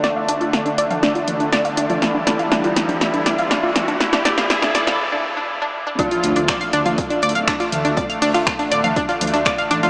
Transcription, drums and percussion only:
0.04 snare, closed hi-hat
0.29 closed hi-hat
0.41 closed hi-hat
0.53 snare, closed hi-hat
0.66 closed hi-hat
0.78 closed hi-hat
0.91 closed hi-hat, mid tom
1.03 snare, closed hi-hat
1.15 closed hi-hat
1.28 closed hi-hat, mid tom
1.40 closed hi-hat
1.52 snare, closed hi-hat
1.65 closed hi-hat
1.77 closed hi-hat
1.90 closed hi-hat, mid tom
2.02 snare, closed hi-hat
2.27 snare, closed hi-hat
2.39 closed hi-hat
2.52 snare, closed hi-hat
2.64 closed hi-hat
2.76 snare, closed hi-hat
2.89 closed hi-hat, mid tom
3.01 snare, closed hi-hat
3.14 closed hi-hat
3.26 snare, closed hi-hat
3.38 closed hi-hat
3.51 snare, closed hi-hat
3.76 snare, closed hi-hat, mid tom
3.88 closed hi-hat
4.00 snare, closed hi-hat
4.13 snare
4.25 snare, closed hi-hat
4.38 snare, closed hi-hat
4.50 snare, closed hi-hat
4.62 snare, closed hi-hat
4.75 snare, closed hi-hat
4.87 snare, closed hi-hat, mid tom
5.99 kick, closed hi-hat
6.11 closed hi-hat
6.23 snare, closed hi-hat
6.36 closed hi-hat
6.48 finger snap, kick, snare, closed hi-hat
6.61 closed hi-hat
6.73 closed hi-hat
6.86 closed hi-hat, mid tom
6.98 kick, closed hi-hat
7.10 closed hi-hat
7.22 closed hi-hat
7.29 closed hi-hat
7.35 closed hi-hat
7.48 finger snap, kick, snare, closed hi-hat
7.60 snare, closed hi-hat
7.72 closed hi-hat, mid tom
7.85 closed hi-hat
7.97 kick, closed hi-hat
8.10 closed hi-hat
8.22 closed hi-hat, open hi-hat
8.34 finger snap, closed hi-hat
8.47 finger snap, kick, snare, closed hi-hat
8.59 closed hi-hat
8.72 closed hi-hat
8.84 closed hi-hat, mid tom
8.96 kick, closed hi-hat
9.09 snare, closed hi-hat
9.21 closed hi-hat, mid tom
9.27 closed hi-hat
9.34 snare, closed hi-hat
9.45 finger snap, kick, snare, closed hi-hat
9.58 snare, closed hi-hat
9.71 closed hi-hat
9.83 closed hi-hat, mid tom

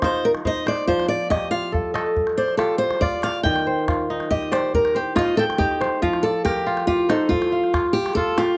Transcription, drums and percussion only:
0.02 calabash thump, calabash click
0.35 calabash click
0.45 calabash thump
0.67 calabash click
0.88 calabash thump
1.00 calabash click
1.31 calabash thump, calabash click
1.42 calabash click
1.74 calabash thump
1.96 calabash click
2.17 calabash thump
2.27 calabash click
2.48 calabash click
2.59 calabash click
2.91 calabash click
3.02 calabash thump
3.23 calabash click
3.45 calabash thump
3.56 calabash click
3.88 calabash thump, calabash click
4.20 calabash click
4.31 calabash thump, calabash click
4.42 calabash click
4.53 calabash click
4.64 calabash click
4.74 calabash thump, calabash click
4.85 calabash click
4.96 calabash click
5.17 calabash thump, calabash click
5.39 calabash click
5.50 calabash click
5.60 calabash thump
5.71 calabash click
5.81 calabash click
5.92 calabash click
6.03 calabash thump
6.13 calabash click
6.46 calabash thump, calabash click
6.57 calabash click
6.77 calabash click
6.88 calabash thump
7.10 calabash click
7.31 calabash thump
7.42 calabash click
7.64 calabash click
7.74 calabash thump, calabash click
8.06 calabash click
8.17 calabash thump
8.38 calabash click

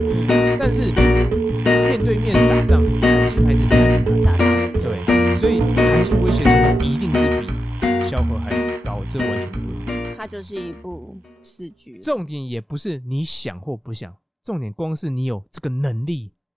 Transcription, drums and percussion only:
0.28 cowbell, high conga, short guiro
0.45 short guiro
0.63 cowbell, high conga, long guiro
0.97 cowbell, high conga, low conga, short guiro
1.15 short guiro
1.31 cowbell, high conga, long guiro
1.66 cowbell, high conga, short guiro
1.83 short guiro
2.00 cowbell, high conga, long guiro
2.34 cowbell, high conga, short guiro
2.52 short guiro
2.69 cowbell, high conga, long guiro
3.03 cowbell, high conga, short guiro
3.21 short guiro
3.37 cowbell, high conga, long guiro
3.72 cowbell, high conga, low conga, short guiro
3.89 short guiro
4.06 cowbell, high conga, long guiro
4.41 cowbell, high conga, short guiro
4.57 short guiro
4.74 cowbell, high conga, long guiro
5.08 cowbell, high conga, short guiro
5.25 short guiro
5.43 cowbell, high conga, high timbale, long guiro
5.61 high timbale
5.76 cowbell, high conga, high timbale, short guiro
5.94 low timbale, short guiro
6.11 cowbell, high conga, low timbale, long guiro
6.28 low timbale
6.45 cowbell, high conga, low conga, low timbale, short guiro
6.62 low timbale, short guiro
6.79 high conga, high timbale, long guiro
7.13 high conga, high timbale, short guiro
7.31 high timbale, short guiro
7.47 high conga, high timbale, long guiro
7.82 high conga, high timbale, short guiro
7.99 high timbale, short guiro
8.16 high conga, high timbale, long guiro
8.51 high conga, high timbale, short guiro
8.68 high timbale, short guiro
8.85 high conga, high timbale, long guiro
9.19 high conga, high timbale, low timbale, short guiro
9.36 high timbale, short guiro
9.53 high conga, high timbale, long guiro
9.87 high conga, high timbale, short guiro
10.04 high timbale, short guiro
10.22 high conga, high timbale, long guiro
10.56 high conga, high timbale, short guiro
10.73 high timbale, short guiro
10.90 high conga, high timbale, long guiro
11.02 high timbale
11.25 high conga, low timbale, short guiro
11.36 low timbale
11.42 short guiro
11.47 low timbale
11.58 high conga, low timbale, long guiro
11.71 low timbale
11.93 high conga, low timbale, short guiro
12.11 short guiro
12.16 low timbale

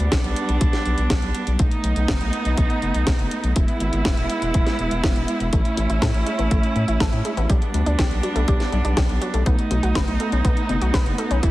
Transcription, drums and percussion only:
0.12 kick, snare, closed hi-hat
0.24 closed hi-hat
0.36 closed hi-hat
0.49 closed hi-hat
0.61 kick, closed hi-hat
0.73 snare, closed hi-hat
0.85 closed hi-hat
0.98 closed hi-hat
1.10 kick, snare, closed hi-hat
1.22 closed hi-hat
1.35 closed hi-hat
1.47 closed hi-hat
1.59 kick, closed hi-hat
1.71 closed hi-hat
1.84 closed hi-hat
1.96 closed hi-hat
2.08 kick, snare, closed hi-hat
2.21 closed hi-hat
2.33 closed hi-hat
2.45 closed hi-hat
2.58 kick, closed hi-hat
2.70 closed hi-hat
2.82 closed hi-hat
2.94 closed hi-hat
3.07 kick, snare, closed hi-hat
3.19 closed hi-hat
3.31 closed hi-hat
3.44 closed hi-hat
3.56 kick, closed hi-hat
3.68 closed hi-hat
3.80 closed hi-hat
3.93 closed hi-hat
4.05 kick, snare, closed hi-hat
4.17 closed hi-hat
4.30 closed hi-hat
4.42 closed hi-hat
4.54 kick, closed hi-hat
4.67 snare, closed hi-hat
4.79 closed hi-hat
4.91 closed hi-hat
5.04 kick, snare, closed hi-hat
5.16 closed hi-hat
5.28 closed hi-hat
5.40 closed hi-hat
5.53 kick, closed hi-hat
5.65 closed hi-hat
5.77 closed hi-hat
5.90 closed hi-hat
6.02 kick, snare, closed hi-hat
6.14 closed hi-hat
6.27 closed hi-hat
6.39 closed hi-hat
6.51 kick, closed hi-hat
6.63 closed hi-hat
6.76 closed hi-hat
6.88 closed hi-hat
7.00 kick, snare, closed hi-hat
7.13 closed hi-hat
7.25 closed hi-hat
7.37 closed hi-hat
7.50 kick, closed hi-hat
7.62 closed hi-hat
7.74 closed hi-hat
7.86 closed hi-hat
7.99 kick, snare, closed hi-hat
8.11 closed hi-hat
8.23 closed hi-hat
8.36 closed hi-hat
8.48 kick, closed hi-hat
8.60 snare, closed hi-hat
8.72 closed hi-hat
8.85 closed hi-hat
8.97 kick, snare, closed hi-hat
9.09 closed hi-hat
9.22 closed hi-hat
9.34 closed hi-hat
9.46 kick, closed hi-hat
9.59 closed hi-hat
9.71 closed hi-hat
9.83 closed hi-hat
9.95 kick, snare, closed hi-hat
10.08 closed hi-hat
10.20 closed hi-hat
10.32 closed hi-hat
10.45 kick, closed hi-hat
10.57 closed hi-hat
10.69 closed hi-hat
10.81 closed hi-hat
10.94 kick, snare, closed hi-hat
11.06 closed hi-hat
11.18 closed hi-hat
11.31 closed hi-hat
11.43 kick, closed hi-hat

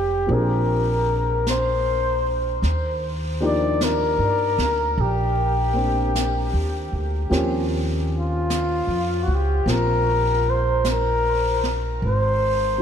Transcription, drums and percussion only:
0.30 brush sweep
1.47 brush sweep, snare, hi-hat pedal
2.63 brush sweep, snare
3.81 brush sweep, snare, hi-hat pedal
4.58 snare
4.98 brush sweep
6.15 brush sweep, snare, hi-hat pedal
7.32 brush sweep, snare
8.50 brush sweep, snare, hi-hat pedal
9.67 brush sweep, snare
10.85 brush sweep, snare, hi-hat pedal
11.64 snare
12.03 brush sweep

